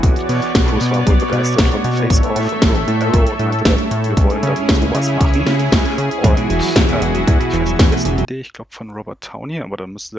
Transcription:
Already playing: analog synth pad F#4
0.03 analog synth bass B1, analog synth pad B3 C#5 D5, kick, closed hi-hat
0.16 closed hi-hat
0.29 analog synth bass B2, closed hi-hat
0.42 closed hi-hat
0.55 analog synth bass B1, kick, snare, closed hi-hat
0.68 closed hi-hat
0.81 analog synth bass B2, closed hi-hat
0.94 closed hi-hat
1.07 analog synth bass B1, kick, closed hi-hat
1.20 closed hi-hat
1.33 analog synth bass B2, closed hi-hat
1.46 closed hi-hat
1.58 analog synth bass B1, kick, snare, closed hi-hat
1.71 closed hi-hat
1.84 analog synth bass B2, closed hi-hat
1.97 closed hi-hat
2.10 analog synth bass A1, analog synth pad A3 A4 E5, kick, closed hi-hat
2.23 closed hi-hat
2.36 analog synth bass A2, closed hi-hat
2.49 closed hi-hat
2.62 analog synth bass A1, kick, snare, closed hi-hat
2.75 closed hi-hat
2.88 analog synth bass A2, closed hi-hat
3.01 closed hi-hat
3.14 analog synth bass A1, kick, closed hi-hat
3.27 closed hi-hat
3.39 analog synth bass A2, closed hi-hat
3.52 closed hi-hat
3.65 analog synth bass A1, kick, snare, closed hi-hat
3.78 closed hi-hat
3.91 analog synth bass A2, closed hi-hat
4.04 closed hi-hat
4.17 analog synth bass C#2, analog synth pad C#4 E4 G#4, kick, closed hi-hat
4.30 closed hi-hat
4.43 analog synth bass C#3, closed hi-hat
4.56 closed hi-hat
4.69 analog synth bass C#2, kick, snare, closed hi-hat
4.82 closed hi-hat
4.95 analog synth bass C#3, closed hi-hat
5.08 closed hi-hat
5.21 analog synth bass C#2, kick, closed hi-hat
5.34 closed hi-hat
5.46 analog synth bass C#3, snare, closed hi-hat
5.59 closed hi-hat
5.72 analog synth bass C#2, kick, snare, closed hi-hat
5.85 closed hi-hat
5.98 analog synth bass C#3, closed hi-hat
6.11 closed hi-hat
6.24 analog synth bass E2, clean electric guitar G#2, analog synth pad E3 E4 F#4, kick, closed hi-hat
6.37 clean electric guitar B2, closed hi-hat
6.50 analog synth bass E1, clean electric guitar E3, closed hi-hat
6.63 clean electric guitar F#3, closed hi-hat
6.76 analog synth bass E2, clean electric guitar G#2, kick, snare, closed hi-hat
6.89 clean electric guitar B2, closed hi-hat
7.02 analog synth bass E1, clean electric guitar E3, closed hi-hat
7.15 clean electric guitar F#3, closed hi-hat
7.27 analog synth bass E2, clean electric guitar G#2, kick, closed hi-hat
7.40 clean electric guitar B2, closed hi-hat
7.53 analog synth bass E1, clean electric guitar E3, closed hi-hat
7.66 clean electric guitar F#3, closed hi-hat
7.79 analog synth bass E2, clean electric guitar G#2, kick, snare, closed hi-hat
7.92 clean electric guitar B2, closed hi-hat
8.05 analog synth bass E1, clean electric guitar E3, closed hi-hat
8.18 clean electric guitar F#3, closed hi-hat

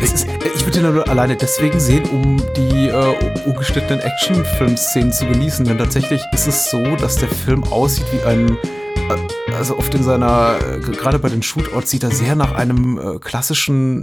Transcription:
Already playing: clean electric guitar D#4 G#4 C5
0.08 fingered electric bass F1, alto saxophone F4, kick, closed hi-hat
0.27 alto saxophone G#4, snare
0.41 clean electric guitar D#4 G#4 D5, alto saxophone A#4, closed hi-hat
0.59 fingered electric bass C2, snare
0.74 alto saxophone C5, snare, closed hi-hat
0.93 alto saxophone A#4, muted fingered electric bass stroke
1.06 fingered electric bass G#1, clean electric guitar D#4 G#4 C5, alto saxophone G#4, kick, closed hi-hat
1.26 snare
1.39 alto saxophone C5, closed hi-hat
1.58 clean electric guitar D#4 G#4 C5, muted fingered electric bass stroke
1.72 fingered electric bass C2, closed hi-hat
1.90 clean electric guitar D#4 G#4 D5, alto saxophone G#4, kick
2.05 snare, closed hi-hat
2.23 fingered electric bass F1, kick
2.38 fingered electric bass D#1, alto saxophone C5, kick, snare, closed hi-hat
2.56 fingered electric bass E1, snare
2.70 fingered electric bass F1, alto saxophone D#5, kick, closed hi-hat
2.89 alto saxophone F5, snare
3.02 clean electric guitar D#4 G#4 C5, alto saxophone D#5, closed hi-hat
3.21 fingered electric bass G#1, kick, snare
3.36 snare, closed hi-hat
3.55 alto saxophone C5, muted fingered electric bass stroke
3.68 fingered electric bass F1, clean electric guitar D#4 G#4 C5, alto saxophone D#5, kick, snare, open hi-hat
3.88 snare
4.01 closed hi-hat
4.05 alto saxophone F5
4.21 clean electric guitar D#4 G#4 C5, alto saxophone D#5
4.34 fingered electric bass F1, alto saxophone D#5, snare, closed hi-hat
4.53 clean electric guitar D#4 G#4 D5, kick
4.67 snare, closed hi-hat
4.87 alto saxophone F5
5.01 fingered electric bass G#1, alto saxophone D#5, kick, closed hi-hat
5.20 fingered electric bass E1, clean electric guitar D#4 G#4 C5
5.34 fingered electric bass F1, kick, closed hi-hat
5.53 snare
5.65 clean electric guitar D#4 G#4 D5, closed hi-hat
5.85 fingered electric bass C2, kick, snare
5.99 alto saxophone D#5, snare, closed hi-hat
6.19 alto saxophone F5, muted fingered electric bass stroke
6.33 fingered electric bass G#1, clean electric guitar D#4 G#4 C5, alto saxophone D#5, kick, closed hi-hat
6.51 alto saxophone F5, snare
6.66 alto saxophone D#5, closed hi-hat
6.85 clean electric guitar D#4 G#4 C5, muted fingered electric bass stroke
6.98 fingered electric bass C2, alto saxophone C5, closed hi-hat
7.17 clean electric guitar D#4 G#4 D5, alto saxophone A#4, kick
7.31 fingered electric bass F1, snare, closed hi-hat
7.50 fingered electric bass G#1, alto saxophone G#4, kick
7.65 kick, snare, open hi-hat
7.83 fingered electric bass C2, snare
7.97 fingered electric bass A#1, alto saxophone C5, kick, crash
8.16 snare
8.30 clean electric guitar D4 G#4 C5, closed hi-hat
8.48 alto saxophone A#4, kick
8.64 alto saxophone G#4, snare, closed hi-hat
8.96 fingered electric bass F2, clean electric guitar D4 G#4 C5, kick, snare, closed hi-hat
9.15 snare
9.29 alto saxophone A#4, muted fingered electric bass stroke, closed hi-hat
9.47 fingered electric bass A#2, clean electric guitar D4 G#4 C5
9.62 alto saxophone G#4, snare, closed hi-hat
9.80 fingered electric bass C2, clean electric guitar D4 G#4 D5, kick
9.94 fingered electric bass F2, alto saxophone G#4, snare, closed hi-hat
10.27 fingered electric bass C2, alto saxophone F4, kick, open hi-hat
10.45 clean electric guitar D4 G#4 C5, alto saxophone G4
10.61 fingered electric bass C2, kick, closed hi-hat
10.81 snare
10.92 clean electric guitar D#4 A#4 D5, closed hi-hat
11.12 muted fingered electric bass stroke, kick, snare
11.27 snare, closed hi-hat
11.58 clean electric guitar D#4 A#4 C5, kick, open hi-hat
11.79 snare
11.93 muted fingered electric bass stroke, closed hi-hat
12.10 fingered electric bass C3, clean electric guitar D#4 A#4 C5
12.25 closed hi-hat
12.43 fingered electric bass C2, clean electric guitar D#4 A#4 D5, kick
12.59 snare, closed hi-hat
12.77 fingered electric bass C2, kick

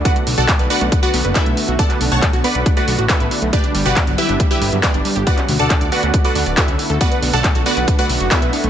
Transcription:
Already playing: analog synth pad D3 B3
0.05 analog synth pad A3 F#4, synth pluck D4 F#4 B4 D5 F#5, kick, closed hi-hat
0.16 synth pluck A3, closed hi-hat
0.27 analog synth bass B1, open hi-hat
0.38 analog synth bass B1, synth pluck F#4 A4 D5 F#5 A5, mid tom
0.48 synth pluck B3, kick, clap, closed hi-hat
0.59 analog synth bass B1, synth pluck B4, closed hi-hat
0.70 synth pluck D4 F#4 B4 D5 F#5, open hi-hat
0.81 analog synth bass B1, synth pluck A3, closed hi-hat
0.92 kick, closed hi-hat
1.03 synth pluck F#4 B4 D5 F#5, closed hi-hat
1.14 analog synth bass B1, synth pluck B3, open hi-hat
1.25 analog synth bass F#1, synth pluck B4, closed hi-hat
1.35 synth pluck D4 E4 A4 B4 E5, kick, clap, closed hi-hat
1.46 analog synth bass B1, synth pluck A3, closed hi-hat
1.57 open hi-hat
1.68 analog synth bass B1, synth pluck F#4, closed hi-hat
1.79 synth pluck B3 A4 D5 F#5 A5, kick, closed hi-hat
1.90 synth pluck B4, clap, closed hi-hat
2.01 analog synth bass B1, synth pluck D4, open hi-hat, mid tom
2.11 analog synth bass B1, synth pluck A3 C#5 F#5 A5 C#6, closed hi-hat, mid tom
2.22 kick, clap, closed hi-hat
2.33 analog synth bass B1, synth pluck F#4, closed hi-hat
2.44 synth pluck B3 B4 D5 F#5 B5, open hi-hat
2.55 analog synth bass B1, synth pluck B4, closed hi-hat
2.66 synth pluck D4, kick, closed hi-hat
2.77 synth pluck A3 F#4 B4 D5 F#5, closed hi-hat
2.88 analog synth bass B1, open hi-hat
2.98 analog synth bass A1, synth pluck F#4, closed hi-hat
3.09 synth pluck B3 E4 A4 B4 E5, kick, clap, closed hi-hat
3.20 analog synth bass A1, synth pluck B4, closed hi-hat
3.31 synth pluck D4, open hi-hat
3.42 analog synth bass B1, synth pluck A3, closed hi-hat
3.53 analog synth pad G3 G4, synth pluck D4 G4 B4 D5, kick, closed hi-hat
3.64 synth pluck D4, closed hi-hat
3.74 analog synth bass G1, synth pluck G3, open hi-hat
3.85 analog synth bass G1, synth pluck F#4 G4 B4 D5 F#5, closed hi-hat, mid tom
3.96 synth pluck B3, kick, clap, closed hi-hat
4.07 analog synth bass G1, synth pluck F#3, closed hi-hat
4.18 synth pluck E4 G4 B4 E5, open hi-hat
4.29 analog synth bass G1, synth pluck D4, closed hi-hat
4.40 synth pluck G3, kick, closed hi-hat
4.51 synth pluck E4 G4 B4 E5, closed hi-hat
4.62 analog synth bass G1, synth pluck B3, open hi-hat
4.72 analog synth bass G2, synth pluck F#3, closed hi-hat
4.83 synth pluck D4 G4 B4 D5, kick, clap, closed hi-hat
4.94 analog synth bass G1, synth pluck D4, closed hi-hat
5.05 synth pluck G3, open hi-hat
5.16 analog synth bass G1, synth pluck G4, closed hi-hat
5.27 analog synth pad A3 F#4, synth pluck F#4 B4 D5 F#5, kick, closed hi-hat
5.38 synth pluck C#4, clap, closed hi-hat
5.49 analog synth bass D2, open hi-hat, mid tom
5.59 analog synth bass D2, synth pluck A4 D5 F#5 A5, closed hi-hat, mid tom
5.70 synth pluck D4, kick, clap, closed hi-hat
5.81 analog synth bass D2, synth pluck D5, closed hi-hat
5.92 synth pluck F#4 B4 D5 F#5, open hi-hat
6.03 analog synth bass D2, synth pluck C#4, closed hi-hat
6.14 kick, closed hi-hat
6.25 synth pluck F#4 A4 B4 D5 F#5, closed hi-hat
6.35 analog synth bass D2, synth pluck D4, open hi-hat
6.46 analog synth bass D1, synth pluck D5, closed hi-hat
6.57 synth pluck E4 F#4 A4 B4 E5, kick, clap, closed hi-hat
6.68 analog synth bass D2, synth pluck C#4, closed hi-hat
6.79 open hi-hat
6.90 analog synth bass D2, synth pluck A4, closed hi-hat
7.01 analog synth pad D3 A3 B3, synth pluck B3 F#4 B4 D5 F#5, kick, closed hi-hat
7.12 synth pluck B4, closed hi-hat
7.22 analog synth bass B1, synth pluck D4, open hi-hat
7.33 analog synth bass B1, synth pluck A3 A4 D5 F#5 A5, closed hi-hat, mid tom
7.44 kick, clap, closed hi-hat
7.55 analog synth bass B1, synth pluck F#4, closed hi-hat
7.66 synth pluck B3 F#4 B4 D5 F#5, open hi-hat
7.77 analog synth bass B1, synth pluck B4, closed hi-hat
7.88 synth pluck D4, kick, closed hi-hat
7.99 synth pluck A3 F#4 B4 D5 F#5, closed hi-hat
8.09 analog synth bass B1, open hi-hat
8.20 analog synth bass F#1, synth pluck F#4, closed hi-hat
8.31 synth pluck B3 E4 A4 B4 E5, kick, clap, closed hi-hat
8.42 analog synth bass B1, synth pluck B4, closed hi-hat
8.53 synth pluck D4, open hi-hat
8.64 analog synth bass B1, synth pluck A3, closed hi-hat

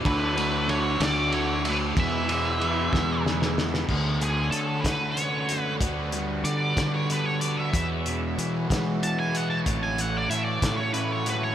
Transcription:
Already playing: harmonium D4
0.03 fingered electric bass D2, distorted electric guitar D3 A3 D4, harmonium F#3 A3 F#4 A4, lead electric guitar B4, kick, ride
0.34 distorted electric guitar D4, ride
0.38 distorted electric guitar A3
0.68 distorted electric guitar D3 A3 D4, lead electric guitar C#5, ride
1.00 fingered electric bass D2, distorted electric guitar A3 D4, lead electric guitar D5, snare, ride
1.32 distorted electric guitar D3 A3 D4, lead electric guitar C#5, ride
1.65 distorted electric guitar A3 D4, lead electric guitar B4, ride
1.96 distorted electric guitar E2 B2 E3, fingered electric bass E2, harmonium G#3 B3 E4 G#4 B4, lead electric guitar E5, kick, ride
2.28 distorted electric guitar B2 E3, ride
2.60 distorted electric guitar E2 B2 E3, ride
2.91 fingered electric bass E2, distorted electric guitar B2 E3, kick, snare
3.23 distorted electric guitar E2 B2 E3, snare
3.42 snare
3.56 distorted electric guitar B2 E3, snare
3.74 snare
3.88 fingered electric bass D2, distorted electric guitar D3, harmonium D3 A3 C#4 F#4 C#5, kick, crash
4.20 distorted electric guitar A3, lead electric guitar G#4, closed hi-hat
4.51 fingered electric bass D3, distorted electric guitar D3, lead electric guitar A4, closed hi-hat
4.80 fingered electric bass D3, lead electric guitar B4, kick
4.85 distorted electric guitar A3, snare, closed hi-hat
5.11 lead electric guitar C#5
5.16 distorted electric guitar C#4, closed hi-hat
5.48 distorted electric guitar F#4, closed hi-hat
5.59 lead electric guitar B4
5.78 fingered electric bass D2, distorted electric guitar D3, harmonium G3 B3 B4, kick, closed hi-hat
6.12 distorted electric guitar G3, closed hi-hat
6.43 fingered electric bass D3, distorted electric guitar D3, lead electric guitar D5, closed hi-hat
6.77 fingered electric bass D3, distorted electric guitar G3, kick, snare, closed hi-hat
6.95 lead electric guitar C#5
7.08 distorted electric guitar B3, closed hi-hat
7.12 lead electric guitar B4
7.25 lead electric guitar C#5
7.40 distorted electric guitar F#4, lead electric guitar D5, closed hi-hat
7.57 lead electric guitar E5
7.73 fingered electric bass E2, distorted electric guitar E2, harmonium F#3 G#3 E4, kick, closed hi-hat
8.06 distorted electric guitar B2, closed hi-hat
8.38 fingered electric bass E3, distorted electric guitar E3, closed hi-hat
8.70 fingered electric bass E3, distorted electric guitar G#3, kick, snare, closed hi-hat
9.02 distorted electric guitar B3, lead electric guitar A5, closed hi-hat
9.19 lead electric guitar G#5
9.34 distorted electric guitar F#4, lead electric guitar F#5, closed hi-hat
9.50 lead electric guitar A5
9.65 fingered electric bass A1, distorted electric guitar A2, harmonium C#3 A3, kick, closed hi-hat
9.83 lead electric guitar G#5
9.98 distorted electric guitar E3, lead electric guitar F#5, closed hi-hat
10.17 lead electric guitar D5
10.29 fingered electric bass A2, distorted electric guitar E3, lead electric guitar E5, closed hi-hat
10.44 lead electric guitar D5
10.62 fingered electric bass A2, distorted electric guitar A3, kick, snare, closed hi-hat
10.76 lead electric guitar C#5
10.93 distorted electric guitar C#4, lead electric guitar B4, closed hi-hat
11.12 lead electric guitar C#5
11.26 distorted electric guitar F#4, lead electric guitar B4, closed hi-hat
11.44 lead electric guitar C#5

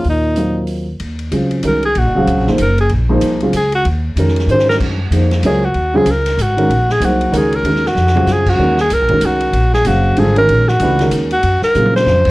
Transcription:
0.04 upright bass D#2, trombone A#2, open hi-hat
0.10 alto saxophone D#4
0.36 grand piano F#3 C4 F4 A#4 D#5, closed hi-hat
0.67 open hi-hat
1.00 upright bass D#2, ride
1.19 ride
1.31 upright bass C#2, grand piano C#3 F#3 C4 F4 G#4, hi-hat pedal, ride
1.51 ride
1.63 upright bass C2, grand piano D#3 G#3 C#4 F#4 A#4, hi-hat pedal, ride
1.67 alto saxophone A#4
1.83 alto saxophone G#4, ride
1.95 upright bass A#1, alto saxophone F#4, ride
2.05 upright bass F#1
2.15 upright bass D#1, grand piano C#3 F#3 C4 G#4 F5
2.27 upright bass C#2, hi-hat pedal, ride
2.37 upright bass A#1
2.47 upright bass F#1, grand piano F3 A#3 D#4 G#4 C5, snare
2.58 upright bass F#1, hi-hat pedal, ride
2.62 alto saxophone A#4
2.78 alto saxophone G#4, ride
2.89 upright bass A#1, ride
3.09 grand piano F3 A#3 D#4 G#4 C5
3.21 upright bass C2, hi-hat pedal, ride
3.41 grand piano C#3 F#3 C4 F4 G#4, ride
3.53 upright bass C#2, alto saxophone G#4, hi-hat pedal, ride
3.72 alto saxophone F#4, ride
3.85 upright bass D#2, ride
4.16 upright bass F2, grand piano D#3 G#3 C#4 F#4 A#4, hi-hat pedal, ride
4.28 snare
4.36 snare, ride
4.47 upright bass G#2, grand piano D#3 G#3 C#4 F#4 C5, hi-hat pedal
4.51 alto saxophone C5
4.59 snare
4.69 alto saxophone A#4, snare
4.80 upright bass F#2, kick, crash
5.10 upright bass F2, grand piano F3 A#3 D#4 G#4 C5, hi-hat pedal, ride
5.31 snare, ride
5.43 upright bass C#2, grand piano F#3 C4 F4 A#4 C#5, alto saxophone G#4, hi-hat pedal, ride
5.65 alto saxophone F#4
5.74 upright bass D#2, ride
5.94 grand piano C#3 F#3 C4 F4 G#4, alto saxophone G#4
6.06 upright bass C#2, hi-hat pedal, ride
6.10 alto saxophone A#4
6.26 snare, ride
6.37 upright bass G#1, hi-hat pedal
6.42 alto saxophone F#4
6.57 grand piano D#3 G#3 C#4 F#4 A#4, ride
6.69 upright bass A#1, ride
6.89 alto saxophone G#4, snare
7.00 upright bass C2, grand piano F#3 A#3 D#4 G#4 C5, hi-hat pedal, ride
7.05 alto saxophone F#4
7.21 ride
7.32 upright bass C#2, grand piano D#3 G#3 C#4 F#4 A#4, hi-hat pedal, ride
7.37 alto saxophone G#4
7.53 alto saxophone A#4, ride
7.63 upright bass D#2, grand piano D#3 G#3 C#4 F#4 A#4, ride
7.76 snare
7.86 alto saxophone F#4, snare
7.95 upright bass F2, snare
8.07 snare
8.15 grand piano C#3 F#3 C4 F4 G#4, floor tom
8.27 upright bass F#2, snare, hi-hat pedal
8.32 alto saxophone G#4
8.47 alto saxophone F#4, kick, crash
8.58 upright bass D#2, grand piano D#3 G#3 C#4 F#4 A#4
8.78 alto saxophone G#4, snare
8.90 upright bass C#2, alto saxophone A#4, hi-hat pedal, ride
9.02 upright bass A#1
9.09 upright bass F#1, grand piano D#3 G#3 C#4 F#4 A#4, kick, ride
9.21 upright bass C2, hi-hat pedal, ride
9.26 alto saxophone F#4
9.41 ride
9.53 upright bass A#1, ride
9.73 alto saxophone G#4, snare
9.85 upright bass F#1, grand piano C#3 F#3 C4 G#4 F5, alto saxophone F#4, hi-hat pedal, ride
10.16 upright bass G#1, grand piano D3 G3 C4 F4 A4, alto saxophone G#4, ride
10.36 grand piano D#3 G#3 C#4 F#4 A#4, alto saxophone A#4, ride
10.49 upright bass A#1, ride
10.68 alto saxophone F#4, snare
10.80 upright bass C#2, grand piano E3 A3 D4 G4 B4, hi-hat pedal, ride
10.99 grand piano D#3 G#3 C#4 F#4 A#4, snare, ride
11.11 upright bass D#2, hi-hat pedal, ride
11.31 alto saxophone F#4, ride
11.43 upright bass F#2, ride
11.62 alto saxophone A#4, muted upright bass stroke, snare
11.74 upright bass A#2, grand piano C#3 F#3 C4 F4 G#4, hi-hat pedal
11.86 high tom
11.96 alto saxophone C5, snare
12.06 upright bass F2, snare
12.25 kick, crash

